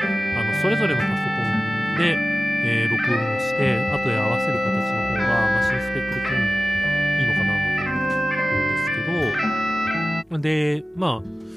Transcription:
Already playing: harp A3 C4 E4
0.02 harp G2, bagpipes G4
0.52 harp D3
1.00 harp G3, bagpipes A4
1.53 harp A3
1.97 bagpipes E5
2.03 harp D4, bagpipes D5
2.99 bagpipes G5
3.04 bagpipes E5
3.08 harp C3
3.60 harp G3
4.12 harp C3
4.66 harp G3
5.16 bagpipes E4 G5
5.21 harp C3
5.70 bagpipes G4 A4
6.26 bagpipes D5 E5
6.31 harp G2
6.83 harp D3
7.36 harp G3
7.78 bagpipes E5
7.82 bagpipes D5
7.86 harp C4, bagpipes C5
8.31 bagpipes C5 D5
8.38 harp D4
8.87 bagpipes D5
9.35 bagpipes G5
9.39 harp A2, bagpipes E5
9.87 bagpipes E5 G5
9.94 harp E3

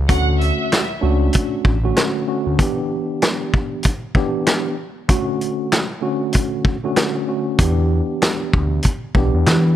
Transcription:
0.08 analog synth bass D2, tine electric piano D3 A3 C#4 F#4, violin section F#5, kick, closed hi-hat
0.40 violin section E5, closed hi-hat
0.72 snare, clap, closed hi-hat
1.01 analog synth bass C#2, tine electric piano A3 C#4 D4 F#4
1.33 kick, closed hi-hat
1.65 analog synth bass A1, kick
1.83 tine electric piano D3 A3 C#4 F#4
1.97 snare, clap, closed hi-hat
2.27 tine electric piano D3 A3 C#4 F#4
2.46 analog synth bass D2
2.58 tine electric piano E3 B3 D4 G4, kick, closed hi-hat
3.22 snare, clap, closed hi-hat
3.54 kick
3.83 kick, closed hi-hat
4.15 tine electric piano E3 B3 D4 G4, kick
4.47 snare, clap, closed hi-hat
5.08 tine electric piano D3 A3 C#4 F#4, kick, closed hi-hat
5.41 closed hi-hat
5.72 snare, clap, closed hi-hat
6.01 tine electric piano D3 A3 C#4 F#4
6.33 kick, closed hi-hat
6.65 kick
6.84 tine electric piano D3 A3 C#4 F#4
6.96 snare, clap, closed hi-hat
7.27 tine electric piano D3 A3 C#4 F#4
7.58 analog synth bass E2, tine electric piano E3 B3 D4 G4, kick, closed hi-hat
8.22 snare, clap, closed hi-hat
8.53 analog synth bass D2, kick
8.83 kick, closed hi-hat
9.15 analog synth bass B1, tine electric piano E3 B3 D4 G4, kick
9.34 analog synth bass E2
9.46 analog synth bass E3, snare, clap, closed hi-hat

